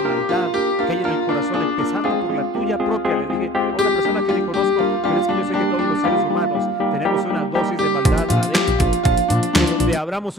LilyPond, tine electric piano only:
\new Staff \with { instrumentName = "Tine electric piano" } { \time 4/4 \key bes \mixolydian \tempo 4 = 120 <bes d' f' bes'>8 <bes d' f' bes'>8 <bes d' f' bes'>8 <bes d' f' bes'>8 <bes d' f' bes'>8 <bes d' f' bes'>8 <bes d' f' aes'>8 <bes d' f' bes'>8 | <aes c' f' aes'>8 <aes c' f' aes'>8 <aes c' f' g'>8 <aes c' f' aes'>8 <aes c' f' aes'>8 <aes c' f' aes'>8 <aes c' f' g'>8 <aes c' f' aes'>8 | <g bes d' g'>8 <g bes d' g'>8 <g bes d' g'>8 <g bes d' bes'>8 <g bes d' g'>8 <g bes d' g'>8 <g bes d' g'>8 <g bes d' g'>8 | <g bes ees' g'>8 <g bes ees' g'>8 <g bes ees' g'>8 <g bes ees' g'>8 <g bes ees' g'>8 <g bes ees' g'>8 <g bes ees' g'>8 <g bes ees' g'>8 |
<f bes d' f'>8 <f bes d' f'>8 <f bes d' f'>8 <f bes d' f'>8 <f bes d' f'>8 <f bes d' f'>8 <f bes d' f'>8 <f bes d' f'>8 | }